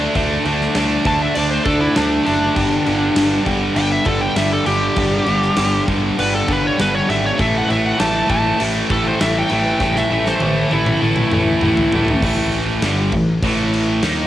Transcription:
Already playing: overdriven electric guitar D3 A3 D4
0.15 picked electric bass D2, overdriven electric guitar D3 A3 D4, kick, crash
0.45 picked electric bass D2, overdriven electric guitar D3 A3 D4, crash
0.61 snare
0.75 picked electric bass D2, overdriven electric guitar D3 A3 D4, snare, crash
1.05 picked electric bass D2, overdriven electric guitar D3 A3 D4, lead electric guitar A5, kick, crash
1.22 lead electric guitar E5
1.35 picked electric bass D2, overdriven electric guitar D3 A3 D4, lead electric guitar D5, crash
1.51 lead electric guitar C5
1.65 picked electric bass D2, overdriven electric guitar D3 A3 D4, lead electric guitar A4, kick, crash
1.81 lead electric guitar E4
1.95 picked electric bass D2, overdriven electric guitar D3 A3 D4, lead electric guitar D4, snare, crash
2.25 picked electric bass F#1, overdriven electric guitar D3 A3 D4, lead electric guitar D4, crash
2.55 picked electric bass G1, overdriven electric guitar G2 D3 G3, kick, crash
2.86 picked electric bass G1, overdriven electric guitar G2 D3 G3, crash
3.16 picked electric bass G1, overdriven electric guitar G2 D3 G3, snare, crash
3.46 picked electric bass G1, overdriven electric guitar G2 D3 G3, kick, crash
3.75 picked electric bass G1, overdriven electric guitar G2 D3 G3, lead electric guitar G5, crash
3.92 lead electric guitar E5
4.05 picked electric bass G1, overdriven electric guitar G2 D3 G3, lead electric guitar A4, kick, crash
4.21 lead electric guitar G5
4.36 picked electric bass G1, overdriven electric guitar G2 D3 G3, lead electric guitar E5, snare, crash
4.53 lead electric guitar A4
4.66 picked electric bass G1, overdriven electric guitar G2 D3 G3, lead electric guitar G4, crash
4.96 picked electric bass G1, overdriven electric guitar G2 D3 G3, kick, crash
5.26 picked electric bass G1, overdriven electric guitar G2 D3 G3, crash
5.42 snare
5.56 picked electric bass G1, overdriven electric guitar G2 D3 G3, snare, crash
5.88 picked electric bass G1, overdriven electric guitar G2 D3 G3, kick, crash
6.17 picked electric bass G1, overdriven electric guitar G2 D3 G3, lead electric guitar B4, crash
6.35 lead electric guitar A4
6.47 picked electric bass G1, overdriven electric guitar G2 D3 G3, kick, crash
6.52 lead electric guitar B4
6.67 lead electric guitar C#5
6.78 picked electric bass G1, overdriven electric guitar G2 D3 G3, lead electric guitar B4, snare, crash
6.95 lead electric guitar C#5
7.09 picked electric bass G#1, overdriven electric guitar G2 D3 G3, lead electric guitar E5, crash
7.26 lead electric guitar C#5
7.37 picked electric bass A1, overdriven electric guitar A2 E3 A3, lead electric guitar E5, kick, crash
7.58 lead electric guitar F#5
7.69 picked electric bass A1, overdriven electric guitar A2 E3 A3, lead electric guitar E5, crash
7.86 lead electric guitar F#5
7.97 picked electric bass A1, overdriven electric guitar A2 E3 A3, lead electric guitar A5, snare, crash
8.27 picked electric bass A1, overdriven electric guitar A2 E3 A3, lead electric guitar A5, kick, crash
8.58 picked electric bass A1, overdriven electric guitar A2 E3 A3, crash
8.89 picked electric bass A1, overdriven electric guitar A2 E3 A3, lead electric guitar A4, kick, crash
9.07 lead electric guitar C5
9.19 picked electric bass A1, overdriven electric guitar A2 E3 A3, lead electric guitar E5, snare, crash
9.38 lead electric guitar G5
9.49 picked electric bass A1, overdriven electric guitar A2 E3 A3, crash
9.80 picked electric bass A1, overdriven electric guitar A2 E3 A3, kick, snare
9.96 lead electric guitar E5, snare
10.10 picked electric bass A1, overdriven electric guitar A2 E3 A3
10.26 lead electric guitar C5, snare
10.40 picked electric bass A1, overdriven electric guitar A2 E3 A3, high tom
10.70 picked electric bass A1, overdriven electric guitar A2 E3 A3, lead electric guitar E4, high tom
10.86 mid tom
11.01 picked electric bass A1, overdriven electric guitar A2 E3 A3
11.16 mid tom
11.31 picked electric bass A1, overdriven electric guitar A2 E3 A3, mid tom
11.61 picked electric bass A1, overdriven electric guitar A2 E3 A3, mid tom
11.77 floor tom
11.92 picked electric bass A1, overdriven electric guitar A2 E3 A3, floor tom
12.08 floor tom
12.22 picked electric bass A1, overdriven electric guitar A2 E3 A3, kick, crash
12.52 crash
12.82 picked electric bass G1, overdriven electric guitar G2 D3 G3, snare, crash
13.12 picked electric bass A1, overdriven electric guitar A2 E3, kick, crash
13.42 picked electric bass A1, overdriven electric guitar A2 E3 A3, kick, crash
13.74 crash
14.03 picked electric bass D#2, overdriven electric guitar D#3 A#3 D#4, snare, crash

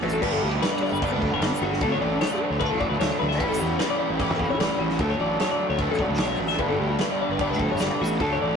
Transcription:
Already playing: clean electric guitar A2 D3 A3 C#4 A4
0.02 fingered electric bass A1, clean electric guitar F#2 B4, overdriven electric guitar F#3 A3 D4 F#4, ride
0.13 clean electric guitar A4
0.20 fingered electric bass G1, overdriven electric guitar G2 D3 G3 B3 D4, clean electric guitar B4, kick, crash
0.32 clean electric guitar A4
0.43 fingered electric bass D2, clean electric guitar G4
0.52 clean electric guitar F#4
0.62 clean electric guitar B4, snare, crash
0.73 clean electric guitar D5
0.83 clean electric guitar D5
0.92 fingered electric bass G1, clean electric guitar B4
1.01 overdriven electric guitar G2 D3 G3 B3 D4, clean electric guitar D5, kick, crash
1.12 fingered electric bass D2, clean electric guitar B4
1.22 clean electric guitar A4, kick
1.32 fingered electric bass G1, clean electric guitar C#5
1.41 fingered electric bass G1, clean electric guitar D5, snare, crash
1.61 fingered electric bass G1, clean electric guitar F#4
1.73 snare
1.81 fingered electric bass D2, overdriven electric guitar D3 F#3 A3, clean electric guitar A4, kick, crash
1.85 overdriven electric guitar D4
1.92 clean electric guitar C#5
2.01 fingered electric bass A1, clean electric guitar D5
2.21 clean electric guitar C#5, snare, crash
2.30 clean electric guitar D5
2.50 fingered electric bass D2, clean electric guitar C#5
2.60 overdriven electric guitar D3 F#3 A3 D4, clean electric guitar B4, kick, crash
2.70 fingered electric bass A1, clean electric guitar A4
2.80 clean electric guitar D5, kick
2.89 fingered electric bass D2, clean electric guitar B4
3.00 fingered electric bass D2, clean electric guitar C#5, snare, crash
3.19 fingered electric bass D2, clean electric guitar B4
3.29 clean electric guitar E5, snare
3.38 fingered electric bass A1, overdriven electric guitar A2 E3 G3, clean electric guitar B4, kick, crash
3.42 overdriven electric guitar C#4 E4
3.49 clean electric guitar A4
3.59 fingered electric bass E2, clean electric guitar G4
3.69 clean electric guitar F#4
3.79 clean electric guitar B4, snare, crash
3.90 clean electric guitar D5
3.99 clean electric guitar D5
4.09 fingered electric bass A1, clean electric guitar B4
4.18 overdriven electric guitar A2 E3 G3 C#4 E4, clean electric guitar D5, kick, crash
4.31 fingered electric bass E2, clean electric guitar B4
4.39 clean electric guitar A4, kick
4.50 fingered electric bass A1, clean electric guitar C#5
4.59 fingered electric bass A1, clean electric guitar D5, snare, crash
4.79 fingered electric bass A1, clean electric guitar F#4
4.90 snare
4.99 fingered electric bass D2, overdriven electric guitar D3 F#3 A3 D4, clean electric guitar A4, kick, crash
5.10 clean electric guitar C#5
5.19 fingered electric bass A1, clean electric guitar D5
5.40 clean electric guitar C#5, snare, crash
5.51 clean electric guitar D5
5.69 fingered electric bass D2, clean electric guitar C#5
5.78 overdriven electric guitar D3 F#3 A3 D4, clean electric guitar B4, kick, crash
5.89 fingered electric bass A1, clean electric guitar A4
5.99 clean electric guitar D5, kick
6.09 fingered electric bass D2, clean electric guitar B4
6.18 fingered electric bass B1, clean electric guitar C#5, snare, crash
6.39 fingered electric bass A1, clean electric guitar B4
6.48 clean electric guitar E5, snare
6.58 fingered electric bass G1, overdriven electric guitar G2 D3 G3 B3 D4, clean electric guitar B4, kick, crash
6.69 clean electric guitar A4
6.80 fingered electric bass D2, clean electric guitar G4
6.90 clean electric guitar F#4
6.98 clean electric guitar B4, snare, crash
7.11 clean electric guitar D5
7.22 clean electric guitar D5
7.29 fingered electric bass G1, clean electric guitar B4
7.39 overdriven electric guitar G2 D3 G3 B3 D4, clean electric guitar D5, kick, crash
7.50 fingered electric bass D2, clean electric guitar B4
7.59 clean electric guitar A4, kick
7.71 fingered electric bass G1, clean electric guitar C#5
7.80 fingered electric bass G1, clean electric guitar D5, snare, crash
8.01 fingered electric bass A1, clean electric guitar F#4
8.19 fingered electric bass D2, overdriven electric guitar D3 F#3 A3 D4, clean electric guitar A4, kick, crash
8.33 clean electric guitar C#5
8.42 fingered electric bass A1, clean electric guitar D5

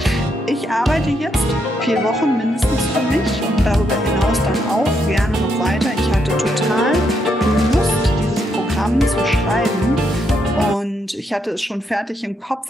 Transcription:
Already playing: grand piano D#5
0.05 slap bass G1, grand piano C#3 F3 A#3, clean electric guitar F3 A#3 C#4 G4, analog synth pad A#3 F4 G4, kick, snare, crash
0.86 slap bass G1, clean electric guitar F3 A#3 C#4 G4, kick, snare
1.33 slap bass C2, analog synth pad C3 A#3 D#4 E4 G#4, grand piano E3 G#3 A#3 G#4, clean electric guitar E3 A#3 D#4 G#4, kick, snare, crash
1.48 grand piano A#4
1.64 grand piano C5
1.80 grand piano E5
1.96 grand piano F#5
2.12 grand piano G#5
2.62 slap bass C2, analog synth pad C3 G#3 A#3 C4 D#5, grand piano A#3 D#4 E4 G#4 C5, muted clean electric guitar stroke, kick, crash, shaker
2.78 clean electric guitar E3 A#3 D#4 G#4, snare, closed hi-hat, shaker
2.94 clean electric guitar E3 A#3 D#4 A#4, grand piano A#3 D#4 E4 G#4 D#5, closed hi-hat, shaker
3.10 slap bass C2, muted clean electric guitar stroke, closed hi-hat, shaker
3.26 muted clean electric guitar stroke, snare, shaker
3.42 clean electric guitar E3 A#3 D#4 G#4, closed hi-hat, shaker
3.58 slap bass E2, muted clean electric guitar stroke, kick, snare, closed hi-hat
3.74 muted clean electric guitar stroke, kick, closed hi-hat, shaker
3.89 grand piano A#3 D#4 E4 G#4 C5, muted clean electric guitar stroke, closed hi-hat, shaker
4.05 slap bass C2, clean electric guitar E3 A#3 D#4 G#4, closed hi-hat, shaker
4.21 clean electric guitar E3 A#3 D#4 G#4, grand piano A#3 D#4 E4 G#4 C5, kick, closed hi-hat, shaker
4.37 slap bass C#2, muted clean electric guitar stroke, closed hi-hat, shaker
4.54 snare, shaker
4.69 muted clean electric guitar stroke, closed hi-hat, shaker
4.85 slap bass D#2, clean electric guitar E3 A#3 D#4 G#4, grand piano A#3 D#4 E4 G#4 D#5, open hi-hat
5.01 muted clean electric guitar stroke, closed hi-hat, shaker
5.17 slap bass D2, analog synth pad D3 A#3 C4 F#4 A4, muted clean electric guitar stroke, kick, closed hi-hat, shaker
5.34 clean electric guitar A#3 C4 F#4 A4, snare, closed hi-hat, shaker
5.50 clean electric guitar A#3 C4 F#4 A4, closed hi-hat, shaker
5.65 slap bass D2, muted clean electric guitar stroke, closed hi-hat, shaker
5.81 muted clean electric guitar stroke, snare, shaker
5.97 slap bass D2, clean electric guitar A#3 C4 F#4 A4, closed hi-hat, shaker
6.14 slap bass D3, muted clean electric guitar stroke, kick, closed hi-hat
6.29 grand piano A#3 D4 F#4 A4 C5, muted clean electric guitar stroke, closed hi-hat, shaker
6.45 slap bass D3, muted clean electric guitar stroke, snare, shaker
6.61 clean electric guitar A#3 C4 F#4 A4, snare, shaker
6.77 grand piano A#3 D4 F#4 A4 C5, clean electric guitar A#3 C4 F#4 A4, shaker
6.93 slap bass D2, muted clean electric guitar stroke, snare, shaker
7.09 muted clean electric guitar stroke, snare, shaker
7.25 grand piano A#3 D4 F#4 A4 D5, clean electric guitar A#3 C4 F#4 A4, shaker
7.41 slap bass D2, grand piano A#3 D4 F#4 A4 C5, muted clean electric guitar stroke, snare
7.57 muted clean electric guitar stroke, snare, shaker
7.73 slap bass G1, analog synth pad G3 A#3 D4 F4 A4, grand piano A#3 F4 G4 A4 D5, muted clean electric guitar stroke, kick, crash, shaker
7.89 clean electric guitar F3 A#3 D4 A4, shaker
8.05 slap bass G1, clean electric guitar F3 A#3 D4 A#4, kick, closed hi-hat, shaker
8.22 muted clean electric guitar stroke, shaker
8.36 muted clean electric guitar stroke, snare, closed hi-hat, shaker
8.53 clean electric guitar F3 A#3 D4 A4, shaker
8.69 slap bass D2, muted clean electric guitar stroke, snare, closed hi-hat, shaker
8.85 muted clean electric guitar stroke, shaker
9.01 grand piano A#3 F4 G4 A4 D5, muted clean electric guitar stroke, kick, closed hi-hat, shaker
9.18 clean electric guitar F3 A#3 D4 A4, shaker
9.33 slap bass A#1, clean electric guitar F3 A#3 D4 A4, kick, closed hi-hat, shaker
9.49 grand piano A3 F4 G4 A4 C5, muted clean electric guitar stroke, shaker
9.56 grand piano A#3
9.65 snare, closed hi-hat, shaker
9.81 slap bass C2, muted clean electric guitar stroke, shaker
9.97 slap bass G1, clean electric guitar F3 A#3 D4 A4, open hi-hat
10.13 slap bass A1, muted clean electric guitar stroke, shaker
10.29 slap bass D2, grand piano C4 D4 F4 G#4 D5, analog synth pad C4 D4, muted clean electric guitar stroke, kick, closed hi-hat, shaker
10.45 clean electric guitar G#3 C4 F4 G#4, shaker
10.59 slap bass D2, clean electric guitar G#3 C4 F4 G#4, closed hi-hat, shaker

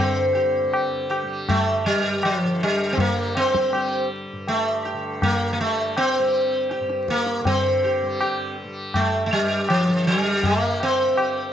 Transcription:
Already playing: tanpura G2 G3
0.00 tanpura D3, sitar C4
0.35 sitar G4
0.62 tanpura G3
0.73 tabla na
1.10 sitar G4, tabla na
1.23 tanpura G3
1.49 sitar A3, tabla na, tabla ge
1.84 tanpura G2, sitar G3
2.23 sitar F3, tabla na
2.44 tanpura D3
2.63 sitar G3
2.93 sitar C4
2.98 sitar A#3, tabla tin, tabla ge
3.08 tanpura G3
3.35 sitar C4, tabla na
3.55 tabla ke
3.71 tanpura G3, sitar G4, tabla na
4.33 tanpura G2
4.48 sitar A3, tabla tin
4.85 sitar G4
4.93 tanpura D3
5.22 sitar A#3, tabla na, tabla ge
5.53 tanpura G3, sitar A#3
5.61 sitar A3
5.97 sitar C4, tabla na
6.18 tanpura G3
6.71 sitar G4, tabla te
6.80 tanpura G2
6.90 tabla te
7.08 sitar A#3, tabla ke
7.26 tabla te
7.40 tanpura D3
7.45 sitar C4, tabla tin, tabla ge
7.84 sitar G4
8.02 tanpura G3
8.21 sitar G4, tabla na
8.64 tanpura G3
8.94 sitar A3, tabla na, tabla ge
9.26 tanpura G2, sitar A3
9.33 sitar G3
9.69 sitar F3, tabla na
9.87 tanpura D3
10.07 sitar G3
10.43 sitar A#3, tabla tin, tabla ge
10.49 tanpura G3
10.80 sitar C4, tabla na
11.08 tanpura G3
11.17 sitar G4, tabla na

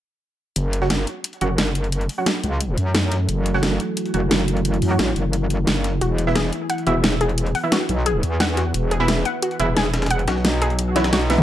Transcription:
0.56 wobble bass F#1, ambient pad E4 F#4 A4, closed hi-hat
0.73 closed hi-hat
0.82 synth stab F#3 C#4 F#4, snare
0.90 snare, closed hi-hat
0.99 snare
1.07 closed hi-hat
1.24 closed hi-hat
1.33 closed hi-hat
1.41 wobble bass F#1, synth stab F#3 C#4 F#4, closed hi-hat
1.58 wobble bass F#1, snare, closed hi-hat
1.75 closed hi-hat
1.84 closed hi-hat
1.92 closed hi-hat
2.01 closed hi-hat
2.09 closed hi-hat, open hi-hat
2.18 synth stab F#3 C#4 F#4
2.26 snare, closed hi-hat
2.43 wobble bass C#2, closed hi-hat
2.61 closed hi-hat
2.78 wobble bass F#2, closed hi-hat
2.95 snare, closed hi-hat
3.12 snare, closed hi-hat
3.29 wobble bass F#1, closed hi-hat
3.46 closed hi-hat
3.54 synth stab F#3 C#4 F#4, snare
3.63 snare, closed hi-hat
3.71 snare
3.80 closed hi-hat
3.97 closed hi-hat
4.06 closed hi-hat
4.14 wobble bass F#1, synth stab F#3 C#4 F#4, closed hi-hat
4.31 wobble bass F#1, snare, closed hi-hat
4.48 closed hi-hat
4.57 closed hi-hat
4.65 closed hi-hat
4.74 closed hi-hat
4.82 wobble bass F#2, closed hi-hat, open hi-hat
4.91 synth stab F#3 C#4 F#4
4.99 wobble bass A1, snare, closed hi-hat
5.16 wobble bass F#1, closed hi-hat
5.33 closed hi-hat
5.50 closed hi-hat
5.67 wobble bass F#1, snare, closed hi-hat
5.84 snare, closed hi-hat
6.01 wobble bass E1, synth arpeggio sound F#4, ambient pad B4 F#5, closed hi-hat
6.18 closed hi-hat
6.27 synth stab E3 B3 E4, snare
6.36 synth arpeggio sound G#4, snare, closed hi-hat
6.44 snare
6.53 closed hi-hat
6.70 synth arpeggio sound F#5, closed hi-hat
6.78 closed hi-hat
6.87 wobble bass E1, synth stab E3 B3 E4, synth arpeggio sound F#4, closed hi-hat
7.04 wobble bass E1, snare, closed hi-hat
7.21 synth arpeggio sound G#4, closed hi-hat
7.29 closed hi-hat
7.38 closed hi-hat
7.46 closed hi-hat
7.55 synth arpeggio sound F#5, closed hi-hat, open hi-hat
7.63 synth stab E3 B3 E4
7.72 synth arpeggio sound F#4, snare, closed hi-hat
7.89 wobble bass B1, closed hi-hat
8.06 synth arpeggio sound G#4, closed hi-hat
8.23 wobble bass E2, closed hi-hat
8.40 synth arpeggio sound F#5, snare, closed hi-hat
8.57 synth arpeggio sound F#4, snare, closed hi-hat
8.74 wobble bass E1, closed hi-hat
8.91 synth arpeggio sound G#4, closed hi-hat
9.00 synth stab E3 B3 E4, snare
9.08 snare, closed hi-hat
9.17 snare
9.25 synth arpeggio sound F#5, closed hi-hat
9.42 synth arpeggio sound F#4, closed hi-hat
9.51 closed hi-hat
9.59 wobble bass E1, synth stab E3 B3 E4, closed hi-hat
9.77 wobble bass E1, synth arpeggio sound G#4, snare, closed hi-hat
9.94 snare, closed hi-hat
10.02 snare, closed hi-hat
10.06 snare, closed hi-hat
10.11 synth arpeggio sound F#5, closed hi-hat
10.19 closed hi-hat
10.28 wobble bass B1, synth arpeggio sound F#4, snare, closed hi-hat
10.36 snare
10.45 snare, closed hi-hat
10.62 synth arpeggio sound G#4, closed hi-hat
10.70 closed hi-hat
10.79 closed hi-hat, swell
10.96 synth stab E3 B3 E4, synth arpeggio sound C#5, snare, closed hi-hat
11.04 snare, closed hi-hat
11.13 synth arpeggio sound F#4, snare, closed hi-hat
11.30 synth stab E3 B3 E4, snare, closed hi-hat
11.38 mid tom

